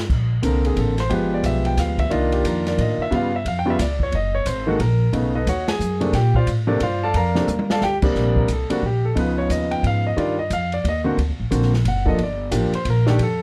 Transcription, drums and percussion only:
0.10 kick, crash
0.43 kick, hi-hat pedal, ride
0.65 ride
0.77 kick, ride
0.98 snare, ride
1.10 kick, ride
1.43 kick, hi-hat pedal, ride
1.65 ride
1.77 kick, snare, hi-hat pedal, ride
1.98 kick, ride
2.11 kick, ride
2.32 ride
2.44 kick, hi-hat pedal, ride
2.66 snare, ride
2.78 kick, ride
3.11 kick, ride
3.45 kick, ride
3.79 kick, snare, hi-hat pedal, ride
4.00 kick
4.12 kick, ride
4.46 kick, hi-hat pedal, ride
4.79 kick, ride
5.13 kick, ride
5.46 kick, hi-hat pedal, ride
5.68 snare, ride
5.80 hi-hat pedal
6.01 ride
6.13 kick, snare, ride
6.34 kick
6.47 kick, hi-hat pedal, ride
6.80 kick, ride
7.14 kick, ride
7.35 snare
7.48 hi-hat pedal, high tom
7.59 high tom
7.70 snare
7.81 snare
8.02 kick, crash
8.15 kick, snare
8.36 kick
8.48 kick, hi-hat pedal, ride
8.70 ride
8.82 kick
9.16 kick, ride
9.49 kick, hi-hat pedal, ride
9.71 ride
9.83 kick, ride
10.17 kick, ride
10.50 kick, hi-hat pedal, ride
10.72 ride
10.84 kick, ride
11.18 kick, ride
11.51 kick, hi-hat pedal, ride
11.62 snare
11.74 snare
11.85 kick, ride
12.06 kick
12.18 kick, ride
12.52 kick, hi-hat pedal, ride
12.73 ride
12.85 kick, ride
13.07 snare
13.19 kick, ride

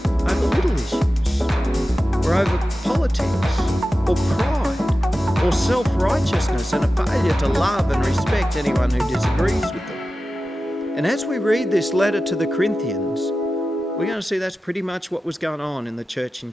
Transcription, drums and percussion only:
0.05 kick, closed hi-hat, shaker
0.19 closed hi-hat, shaker
0.29 clap, open hi-hat, shaker
0.44 shaker
0.53 kick, clap, closed hi-hat, shaker
0.68 closed hi-hat
0.77 open hi-hat, shaker
0.93 shaker
1.01 kick, closed hi-hat, shaker
1.16 closed hi-hat
1.25 open hi-hat, shaker
1.41 shaker
1.50 kick, clap, closed hi-hat, shaker
1.65 closed hi-hat
1.74 open hi-hat, shaker
1.89 shaker
1.98 kick, closed hi-hat, shaker
2.13 closed hi-hat, shaker
2.23 open hi-hat, shaker
2.37 low conga, shaker
2.47 kick, clap, closed hi-hat, shaker
2.61 closed hi-hat
2.70 open hi-hat, shaker
2.86 shaker
2.95 kick, closed hi-hat, shaker
3.10 closed hi-hat
3.19 open hi-hat, shaker
3.34 high conga, shaker
3.43 kick, clap, closed hi-hat, shaker
3.58 closed hi-hat
3.68 open hi-hat, high conga, shaker
3.82 shaker
3.92 kick, closed hi-hat, shaker
4.07 closed hi-hat, shaker
4.16 open hi-hat, shaker
4.30 low conga, shaker
4.40 kick, clap, closed hi-hat, shaker
4.55 closed hi-hat
4.64 open hi-hat, shaker
4.78 shaker
4.88 kick, closed hi-hat, shaker
5.03 closed hi-hat
5.12 open hi-hat, low conga, shaker
5.27 high conga, shaker
5.37 kick, clap, closed hi-hat, shaker
5.52 closed hi-hat
5.61 open hi-hat, shaker
5.76 shaker
5.85 kick, closed hi-hat, shaker
6.00 closed hi-hat, shaker
6.09 open hi-hat, shaker
6.24 low conga, shaker
6.34 kick, clap, closed hi-hat, shaker
6.49 closed hi-hat
6.58 open hi-hat, shaker
6.72 shaker
6.82 kick, closed hi-hat, shaker
6.97 closed hi-hat
7.07 open hi-hat, shaker
7.20 high conga, shaker
7.31 kick, clap, closed hi-hat, shaker
7.45 closed hi-hat
7.54 open hi-hat, high conga, shaker
7.69 shaker
7.79 kick, closed hi-hat, shaker
7.93 closed hi-hat, shaker
8.03 clap, open hi-hat, shaker
8.18 closed hi-hat, low conga, shaker
8.27 kick, clap, closed hi-hat, shaker
8.42 closed hi-hat
8.51 open hi-hat, shaker
8.66 closed hi-hat, shaker
8.76 kick, closed hi-hat, shaker
8.90 closed hi-hat, shaker
9.00 open hi-hat, low conga, shaker
9.14 closed hi-hat, high conga, shaker
9.24 kick, clap, closed hi-hat, shaker
9.39 closed hi-hat
9.48 open hi-hat, shaker
9.63 closed hi-hat, high conga, shaker
9.73 crash

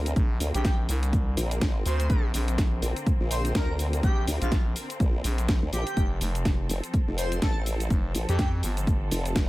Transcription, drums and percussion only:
0.06 closed hi-hat, cabasa
0.16 kick, closed hi-hat, cabasa
0.40 open hi-hat, cabasa
0.54 closed hi-hat, cabasa
0.65 kick, snare, closed hi-hat, cabasa
0.89 open hi-hat, cabasa
1.03 closed hi-hat, cabasa
1.13 kick, closed hi-hat, cabasa
1.37 open hi-hat, cabasa
1.51 closed hi-hat, cabasa
1.61 kick, snare, closed hi-hat, cabasa
1.86 open hi-hat, cabasa
2.00 closed hi-hat, cabasa
2.10 kick, closed hi-hat, cabasa
2.34 open hi-hat, cabasa
2.48 closed hi-hat, cabasa
2.58 kick, snare, closed hi-hat, cabasa
2.82 open hi-hat, cabasa
2.96 closed hi-hat, cabasa
3.07 kick, closed hi-hat, cabasa
3.31 open hi-hat, cabasa
3.45 closed hi-hat, cabasa
3.55 kick, snare, closed hi-hat, cabasa
3.79 open hi-hat, cabasa
3.93 closed hi-hat, cabasa
4.03 kick, closed hi-hat, cabasa
4.27 open hi-hat, cabasa
4.42 closed hi-hat, cabasa
4.52 kick, snare, closed hi-hat, cabasa
4.76 open hi-hat, cabasa
4.90 closed hi-hat, cabasa
5.00 kick, closed hi-hat, cabasa
5.24 open hi-hat, cabasa
5.38 closed hi-hat, cabasa
5.48 kick, snare, closed hi-hat, cabasa
5.73 open hi-hat, cabasa
5.87 closed hi-hat, cabasa
5.97 kick, closed hi-hat, cabasa
6.21 open hi-hat, cabasa
6.35 closed hi-hat, cabasa
6.45 kick, snare, closed hi-hat, cabasa
6.69 open hi-hat, cabasa
6.84 closed hi-hat, cabasa
6.94 kick, closed hi-hat, cabasa
7.18 open hi-hat, cabasa
7.32 closed hi-hat, cabasa
7.42 kick, snare, closed hi-hat, cabasa
7.66 open hi-hat, cabasa
7.80 closed hi-hat, cabasa
7.90 kick, closed hi-hat, cabasa
8.15 open hi-hat, cabasa
8.29 closed hi-hat, cabasa
8.39 kick, snare, closed hi-hat, cabasa
8.63 open hi-hat, cabasa
8.77 closed hi-hat, cabasa
8.87 kick, closed hi-hat, cabasa
9.11 open hi-hat, cabasa
9.26 closed hi-hat, cabasa
9.36 kick, snare, closed hi-hat, cabasa

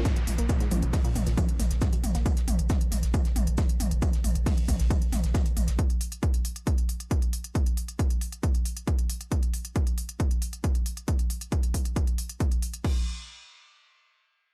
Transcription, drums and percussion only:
0.05 kick, snare, closed hi-hat, mid tom, shaker
0.16 closed hi-hat
0.27 mid tom, open hi-hat, shaker
0.38 closed hi-hat
0.49 kick, closed hi-hat, mid tom, shaker
0.60 snare, closed hi-hat
0.71 mid tom, open hi-hat, shaker
0.82 closed hi-hat
0.93 kick, snare, closed hi-hat, mid tom, open hi-hat
1.05 closed hi-hat
1.15 mid tom, open hi-hat, shaker
1.26 snare, closed hi-hat
1.37 kick, closed hi-hat, mid tom, shaker
1.49 closed hi-hat
1.60 snare, mid tom, open hi-hat, shaker
1.70 snare, closed hi-hat
1.81 kick, snare, closed hi-hat, mid tom, shaker
1.93 closed hi-hat
2.04 mid tom, open hi-hat, shaker
2.15 snare, closed hi-hat
2.26 kick, closed hi-hat, mid tom, shaker
2.36 snare, closed hi-hat
2.48 mid tom, open hi-hat, shaker
2.59 closed hi-hat
2.69 kick, snare, closed hi-hat, mid tom, shaker
2.81 closed hi-hat
2.91 snare, mid tom, open hi-hat, shaker
3.03 snare, closed hi-hat
3.14 kick, closed hi-hat, mid tom, shaker
3.25 snare, closed hi-hat
3.36 mid tom, open hi-hat, shaker
3.47 closed hi-hat
3.57 kick, snare, closed hi-hat, mid tom, shaker
3.69 closed hi-hat
3.80 mid tom, open hi-hat, shaker
3.91 closed hi-hat
4.02 kick, closed hi-hat, mid tom, shaker
4.13 snare, closed hi-hat
4.24 mid tom, open hi-hat, shaker
4.35 closed hi-hat
4.46 kick, snare, closed hi-hat, mid tom, open hi-hat
4.57 closed hi-hat
4.68 kick, mid tom, open hi-hat, shaker
4.80 snare, closed hi-hat
4.90 kick, closed hi-hat, mid tom, shaker
5.02 closed hi-hat
5.12 snare, mid tom, open hi-hat, shaker
5.24 snare, closed hi-hat
5.34 kick, snare, closed hi-hat, mid tom, shaker
5.45 closed hi-hat
5.57 mid tom, open hi-hat, shaker
5.67 snare, closed hi-hat
5.79 kick, closed hi-hat
5.90 closed hi-hat
6.01 open hi-hat
6.12 closed hi-hat
6.23 kick, closed hi-hat
6.34 closed hi-hat
6.45 open hi-hat
6.56 closed hi-hat
6.67 kick, closed hi-hat
6.78 closed hi-hat
6.89 open hi-hat
7.00 closed hi-hat
7.11 kick, closed hi-hat
7.22 closed hi-hat
7.33 open hi-hat
7.44 closed hi-hat
7.55 kick, closed hi-hat
7.66 closed hi-hat
7.77 open hi-hat
7.88 closed hi-hat
7.99 kick, closed hi-hat
8.10 closed hi-hat
8.21 open hi-hat
8.32 closed hi-hat
8.43 kick, closed hi-hat
8.55 closed hi-hat
8.65 open hi-hat
8.77 closed hi-hat
8.87 kick, closed hi-hat
8.99 closed hi-hat
9.10 open hi-hat
9.21 closed hi-hat
9.32 kick, closed hi-hat
9.43 closed hi-hat
9.54 open hi-hat
9.65 closed hi-hat
9.76 kick, closed hi-hat
9.87 closed hi-hat
9.98 open hi-hat
10.09 closed hi-hat
10.20 kick, closed hi-hat
10.31 closed hi-hat
10.42 open hi-hat
10.53 closed hi-hat
10.64 kick, closed hi-hat
10.75 closed hi-hat
10.86 open hi-hat
10.97 closed hi-hat
11.08 kick, closed hi-hat
11.19 closed hi-hat
11.30 open hi-hat
11.41 closed hi-hat
11.52 kick, closed hi-hat
11.63 closed hi-hat
11.74 kick, open hi-hat
11.85 closed hi-hat
11.96 kick, closed hi-hat
12.07 closed hi-hat
12.18 open hi-hat
12.29 closed hi-hat
12.40 kick, closed hi-hat
12.52 closed hi-hat
12.62 open hi-hat
12.74 closed hi-hat
12.84 kick, crash

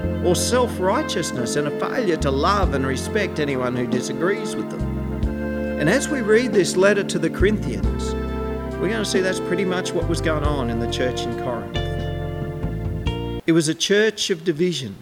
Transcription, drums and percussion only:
2.63 kick, closed hi-hat
3.07 closed hi-hat
3.50 closed hi-hat
3.93 snare, closed hi-hat
4.36 closed hi-hat
4.79 closed hi-hat
5.23 kick, closed hi-hat
5.66 closed hi-hat
6.09 closed hi-hat
6.53 snare, closed hi-hat
6.96 closed hi-hat
7.40 kick, closed hi-hat
7.83 kick, closed hi-hat
8.28 closed hi-hat
8.71 closed hi-hat
9.15 snare, closed hi-hat
9.58 closed hi-hat
10.01 closed hi-hat
10.44 kick, closed hi-hat
10.89 closed hi-hat
11.32 closed hi-hat
11.76 snare
11.98 snare
12.42 mid tom
12.63 mid tom
12.85 floor tom
13.06 kick, closed hi-hat

